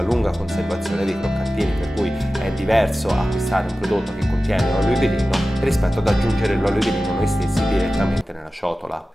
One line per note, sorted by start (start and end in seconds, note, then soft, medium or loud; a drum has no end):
0.00 0.48 E3 medium
0.00 0.49 D4 medium
0.00 0.47 E4 medium
0.11 1.19 E2 medium
0.11 kick medium
0.11 shaker medium
0.34 shaker soft
0.48 0.84 E3 soft
0.48 0.85 G3 soft
0.48 0.86 D4 medium
0.48 0.86 E4 medium
0.48 shaker medium
0.70 shaker soft
0.85 1.23 E3 medium
0.85 1.24 G3 medium
0.85 1.23 D4 medium
0.85 1.22 E4 medium
0.85 cross-stick medium
0.85 shaker medium
1.08 shaker soft
1.23 1.58 C2 medium
1.23 1.60 E3 soft
1.23 1.61 G3 soft
1.23 1.61 D4 medium
1.23 1.61 E4 medium
1.46 shaker soft
1.60 2.16 D2 medium
1.60 1.98 D3 medium
1.60 1.98 A3 medium
1.60 1.98 C4 medium
1.60 1.96 F#4 medium
1.60 kick loud
1.60 shaker medium
1.83 shaker soft
1.97 2.34 A3 soft
1.97 2.35 C4 soft
1.97 2.35 F#4 soft
1.97 shaker medium
2.20 2.69 C2 medium
2.20 cross-stick soft
2.20 shaker soft
2.34 3.09 D3 medium
2.34 3.10 A3 medium
2.34 3.10 C4 medium
2.34 3.10 F#4 medium
2.34 cross-stick medium
2.34 shaker medium
2.57 shaker soft
2.73 3.07 D2 medium
2.94 shaker soft
3.09 4.18 B1 medium
3.09 3.47 B2 medium
3.09 3.47 F#3 medium
3.09 3.47 A3 medium
3.09 3.47 D4 medium
3.09 3.45 F#4 medium
3.09 kick medium
3.09 shaker medium
3.32 shaker medium
3.46 3.84 A3 soft
3.46 3.85 D4 soft
3.46 3.84 F#4 soft
3.46 shaker medium
3.69 shaker soft
3.84 4.22 F#3 medium
3.84 4.22 A3 medium
3.84 4.22 D4 medium
3.84 4.20 F#4 medium
3.84 cross-stick medium
3.84 shaker medium
4.06 shaker soft
4.21 4.56 G1 medium
4.21 4.60 A3 soft
4.21 4.60 D4 soft
4.21 4.59 F#4 medium
4.21 kick medium
4.21 shaker soft
4.44 shaker soft
4.57 5.15 A1 loud
4.57 4.96 A2 medium
4.57 4.97 E3 medium
4.57 4.97 G3 medium
4.57 7.52 C4 medium
4.57 4.96 C4 medium
4.57 7.53 G4 medium
4.57 7.53 A4 medium
4.57 7.54 E5 medium
4.57 kick loud
4.57 shaker medium
4.61 4.95 G4 medium
4.82 shaker medium
4.96 5.33 G3 soft
4.96 5.34 C4 medium
4.96 5.33 G4 medium
4.96 shaker medium
5.18 5.67 B1 medium
5.18 shaker medium
5.33 6.08 E3 medium
5.33 6.08 G3 medium
5.33 6.09 C4 medium
5.33 6.09 G4 medium
5.33 snare loud
5.33 shaker medium
5.56 shaker soft
5.71 6.05 A1 loud
5.71 kick medium
5.92 shaker soft
6.07 7.16 A1 loud
6.07 6.82 A2 medium
6.07 6.82 E3 medium
6.07 6.83 G3 medium
6.07 6.84 C4 medium
6.07 6.85 G4 loud
6.07 kick medium
6.07 shaker medium
6.30 shaker medium
6.45 shaker medium
6.67 shaker medium
6.81 7.57 E3 medium
6.81 7.57 G3 medium
6.81 7.58 C4 medium
6.81 7.59 G4 medium
6.81 snare loud
6.81 shaker medium
7.04 shaker medium
7.19 7.54 G1 medium
7.42 shaker soft
7.55 8.12 A1 loud
7.55 7.94 A2 medium
7.55 7.94 E3 medium
7.55 7.95 G3 medium
7.55 8.21 C4 medium
7.55 7.94 C4 medium
7.55 8.21 G4 medium
7.55 7.93 G4 loud
7.55 8.21 A4 medium
7.55 8.21 E5 medium
7.55 kick loud
7.55 shaker medium
7.79 shaker medium
7.93 8.21 G3 soft
7.93 8.21 C4 medium
7.93 8.21 G4 medium
7.93 shaker medium
8.16 8.21 G1 medium
8.16 shaker medium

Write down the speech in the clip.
lunga conservazione dei croccantini, per cui è diverso acquistare un prodotto che contiene olio di lino rispetto ad aggiungere l'olio di lino noi stessi direttamente nella ciotola.